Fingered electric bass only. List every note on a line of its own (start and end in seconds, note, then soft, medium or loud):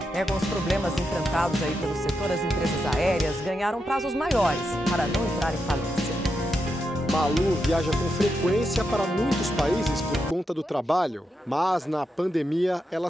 0.28 0.38 C2 loud
0.43 0.63 C2 loud
0.70 0.90 C2 medium
0.98 1.18 C2 loud
1.26 1.46 C2 medium
1.54 1.74 C2 loud
1.82 2.11 C2 medium
2.09 2.29 F1 loud
2.50 2.60 F1 medium
2.65 2.85 F1 loud
2.93 3.12 F1 medium
4.31 4.51 A#1 loud
4.73 4.83 A#1 medium
4.87 5.07 A#1 loud
5.14 5.34 A#1 loud
5.42 5.62 A#1 loud
5.70 5.90 A#1 medium
5.97 6.17 A#1 loud
6.26 6.46 A#1 loud
6.54 6.74 F1 loud
6.95 7.05 F1 medium
7.09 7.29 F1 loud
7.37 7.57 F1 loud
7.64 7.85 F1 loud
7.93 8.13 F1 loud
8.20 8.40 F1 loud
8.48 8.68 F1 medium
8.76 8.96 C2 loud
9.17 9.27 C2 medium
9.31 9.51 C2 loud
9.59 9.79 C2 medium
9.86 10.07 C2 loud
10.15 10.31 C2 loud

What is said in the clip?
É, com os problemas enfrentados aí pelo setor, as empresas aéreas ganharam prazos maiores para não entrar em falência. Malu viaja com frequência para muitos países por conta do trabalho, mas na pandemia ela